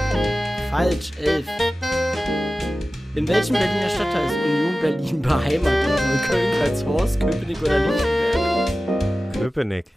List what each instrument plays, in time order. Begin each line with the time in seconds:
Already playing: upright bass G#1, tenor saxophone C4, soprano saxophone C5
0.11 grand piano F3 A#3 D#4 G#4 C5, tenor saxophone G#3, ride
0.15 soprano saxophone G#4
0.24 upright bass A#1, ride
0.45 ride
0.58 upright bass C2, ride
0.78 grand piano F3 A#3 D#4 G#4 C5
0.91 upright bass D2, hi-hat pedal, ride
1.13 ride
1.26 upright bass D#2, tenor saxophone G3, soprano saxophone G4, ride
1.47 tenor saxophone G#3, soprano saxophone G#4
1.59 upright bass F2, tenor saxophone A#3, soprano saxophone A#4, hi-hat pedal, ride
1.82 tenor saxophone C4, soprano saxophone C5
1.92 upright bass E2, hi-hat pedal, ride
2.13 tenor saxophone G#3, soprano saxophone G#4, snare, ride
2.24 upright bass D#2, grand piano D#3 G#3 C#4 G4 A#4, ride
2.59 upright bass C#2, grand piano F3 A#3 D#4 G#4 C5, hi-hat pedal, ride
2.81 kick, ride
2.92 upright bass C2, ride
3.27 upright bass A#1, grand piano F3 A#3 D#4 G#4 C5, tenor saxophone G3, ride
3.34 soprano saxophone G4
3.53 tenor saxophone G#3, soprano saxophone G#4
3.61 upright bass G#1, hi-hat pedal, ride
3.81 ride
3.94 upright bass C#2, tenor saxophone F3, soprano saxophone F4, hi-hat pedal, ride
4.29 grand piano D#3 G#3 C#4 G4 A#4, tenor saxophone A#3, soprano saxophone A#4
4.83 grand piano C3 G3 F4 A#4 C#5
5.30 upright bass D#2, grand piano G3 C4 F4 A#4 D5, ride
5.50 ride
5.62 upright bass D2, tenor saxophone G3, soprano saxophone G4, hi-hat pedal
5.83 grand piano G#3, tenor saxophone D4, soprano saxophone D5, ride
5.87 grand piano D3 G4 C5 D#5
5.96 upright bass C2, tenor saxophone C4, soprano saxophone C5, hi-hat pedal, ride
6.19 ride
6.30 upright bass A#1, tenor saxophone A#3, ride
6.34 soprano saxophone A#4
6.53 snare
6.63 upright bass G#1, grand piano G#3 C#4 F#4 B4 D#5, hi-hat pedal, ride
6.86 grand piano G3 C4 F4 A#4 D5
6.97 upright bass G1, ride
7.21 grand piano G3 C4 F4 A#4 D#5
7.31 upright bass A#1, ride
7.43 upright bass G1
7.53 upright bass D#1, snare
7.65 upright bass C2, tenor saxophone G3, hi-hat pedal, ride
7.69 soprano saxophone G4
7.85 grand piano F3 A#3 D#4 G#4 C5, tenor saxophone D4
7.90 soprano saxophone D5
7.98 upright bass D2, tenor saxophone A#3, hi-hat pedal, ride
8.04 soprano saxophone A#4
8.33 upright bass D#2, grand piano F#3 B3 E4 A4 C#5, tenor saxophone F4, soprano saxophone F5, ride
8.54 grand piano G3 C4 F4 A#4 D5
8.66 upright bass F2, hi-hat pedal, ride
8.87 grand piano G3 C4 F4 A#4 D#5
9.00 upright bass G2, ride
9.33 upright bass F#2, grand piano D#3 G#3 C#4 F#4 C5, ride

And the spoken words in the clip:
Falsch, 11. In Hm. welchem Berliner Stadtteil ist Union Berlin beheimatet? Neukölln, Karlshorst, Köpenick oder Lichtenberg? Köpenick.